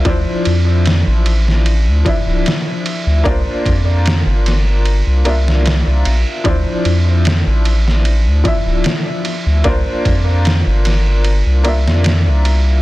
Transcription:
<<
  \new Staff \with { instrumentName = "Upright piano" } { \time 4/4 \key d \minor \tempo 4 = 75 <f d' e' c''>2~ <f d' e' c''>8 <f d' e' e''>4. | <bes d' f'>2~ <bes d' f'>8 <bes d' f' e''>4. | <f d' e' c''>2~ <f d' e' c''>8 <f d' e' e''>4. | <bes d' f' c''>2~ <bes d' f' c''>8 <bes d' f' e''>4. | }
  \new Staff \with { instrumentName = "Analog synth bass" } { \clef bass \time 4/4 \key d \minor d,16 r16 f,8. a,,4 d,16 r16 d,,16 r8. d,16 | c,16 r16 f,8. g,,4 c,16 c,8. c,16 bes,,16 r16 | d,16 r16 f,8. a,,4 d,16 r16 d,,16 r8. d,16 | c,16 r16 f,8. g,,4 c,8 f,8 c,8. | }
  \new DrumStaff \with { instrumentName = "Drums" } \drummode { \time 4/4 <bd cymr>8 cymr8 <cymr sn>8 cymr16 sn16 cymr8 <bd cymr>8 <cymr sn>8 cymr8 | <bd cymr>8 <bd cymr>8 <cymr sn>8 <cymr sn>8 cymr8 cymr16 sn16 <cymr sn>8 cymr8 | <bd cymr>8 cymr8 <cymr sn>8 cymr16 sn16 cymr8 <bd cymr>8 <cymr sn>8 cymr8 | <bd cymr>8 <bd cymr>8 <cymr sn>8 <cymr sn>8 cymr8 cymr16 sn16 <cymr sn>8 cymr8 | }
>>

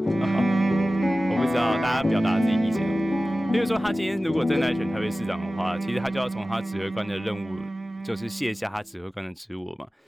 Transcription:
<<
  \new Staff \with { instrumentName = "Felt piano" } { \time 3/4 \key e \dorian \tempo 4 = 76 a,,8 b8 e,8 cis'8 b8 e'8 | a,,8 b8 e,8 cis'8 b8 e'8 | <e, e b e' b'>2.~ | <e, e b e' b'>2. | }
  \new Staff \with { instrumentName = "Cello" } { \clef bass \time 3/4 \key e \dorian g4. fis8 e4 | a4 g4. r8 | g2.~ | g2. | }
>>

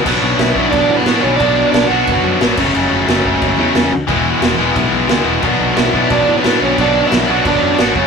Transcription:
<<
  \new Staff \with { instrumentName = "Overdriven electric guitar" } { \time 4/4 \key b \dorian \tempo 4 = 179 r4 <e' e''>4 <d' d''>8. <b b'>8. <cis' cis''>8 | <d' d''>4 <d' d''>8 <fis' fis''>4. r4 | r1 | r1 |
r4 <e' e''>4 <d' d''>8. <b b'>8. <cis' cis''>8 | <d' d''>8. <e' e''>8. <fis' fis''>8 <d' d''>4 <fis' fis''>8. r16 | }
  \new Staff \with { instrumentName = "Distorted electric guitar" } { \clef bass \time 4/4 \key b \dorian <b, fis b d'>4. <b, fis b d'>4. <b, fis b d'>4 | <b, fis b d'>4. <b, fis b d'>4. <b, fis b d'>8 <fis, cis fis a cis'>8~ | <fis, cis fis a cis'>4 <fis, cis fis a cis'>4. <fis, cis fis a cis'>4 r8 | <e gis b e'>4. <e gis b e'>4. <e gis b e'>4 |
<b, fis b d'>4. <b, fis b d'>4. <b, fis b d'>4 | <b, fis b d'>4. <b, fis b d'>4. <b, fis b d'>8 <fis, cis fis a cis'>8 | }
  \new Staff \with { instrumentName = "Overdriven electric guitar" } { \clef bass \time 4/4 \key b \dorian <b, fis b d'>4. <b, fis b d'>4. <b, fis b d'>4 | <b, fis b d'>4. <b, fis b d'>4. <b, fis b d'>8 <fis, cis fis a cis'>8~ | <fis, cis fis a cis'>4 <fis, cis fis a cis'>4. <fis, cis fis a cis'>4 r8 | <e gis b e'>4. <e gis b e'>4. <e gis b e'>4 |
<b, fis b d'>4. <b, fis b d'>4. <b, fis b d'>4 | <b, fis b d'>4. <b, fis b d'>4. <b, fis b d'>8 <fis, cis fis a cis'>8 | }
  \new Staff \with { instrumentName = "Overdriven electric guitar" } { \clef bass \time 4/4 \key b \dorian <b, fis b>2 <b, fis b>2 | <b, fis b>2 <b, fis b>4. <fis, cis fis>8~ | <fis, cis fis>4. <fis, cis fis>2 r8 | <e, b, e>2 <e, b, e>2 |
<b, fis b>2 <b, fis b>2 | <b, fis b>2 <b, fis b>4. <fis, cis fis>8 | }
  \new Staff \with { instrumentName = "Picked electric bass" } { \clef bass \time 4/4 \key b \dorian b,,8 b,,8 b,,8 b,,8 b,,8 a,8 a,8 b,,8 | b,,4 b,,8 b,,8 fis,,8 fis,8 a,,8 fis,,8 | fis,,8 fis,,8 fis,,8 fis,,8 fis,,8 e,8 e,8 d,8 | e,,4 e,,8 e,,8 b,,8 b,,8 d,8 e,,8 |
b,,8 b,,8 b,,8 b,,8 b,,8 a,8 a,8 b,,8 | b,,4 b,,8 b,,8 fis,,8 fis,8 a,,8 fis,,8 | }
  \new DrumStaff \with { instrumentName = "Drums" } \drummode { \time 4/4 <cymc bd>4 <cymc sn>8 bd8 <cymc bd>4 <cymc sn>4 | <cymc bd>4 <cymc sn>4 <cymc bd>4 <cymc sn>8 <cymc bd>8 | cymc4 <cymc sn>8 bd8 <cymc bd>4 <cymc sn>4 | <cymc bd>4 <cymc sn>4 <cymc bd>4 <cymc sn>4 |
<cymc bd>4 <cymc sn>8 bd8 <cymc bd>4 <cymc sn>4 | <cymc bd>4 <cymc sn>4 <cymc bd>4 <cymc sn>8 bd8 | }
>>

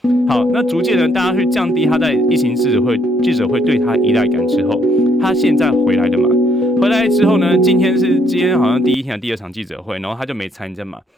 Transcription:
<<
  \new Staff \with { instrumentName = "Steel tongue drum" } { \time 6/8 \tempo 4. = 67 b8 b'16 b8 fis'16 b8 fis'16 b8 fis'16 | d'8 fis'16 b8 fis'16 b8 fis'16 b8 gis'16 | r8 fis'16 b8 b'16 d'8 fis'16 b8 fis'16 | d'8 b'16 b8 fis'16 b8 b'16 b8 gis'16 |
cis'8 fis'16 b8 fis'16 cis'8 fis'16 b8 fis'16 | }
  \new Staff \with { instrumentName = "Steel tongue drum" } { \time 6/8 r2. | b2. | b2. | b2. |
fis2. | }
>>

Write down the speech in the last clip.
好，那逐渐呢，大家去降低他在疫情记者会记者会对他依赖感之后，他现在回来了嘛？回来之后呢，今天是今天好像第一天的第二场记者会，然后他就没参加嘛。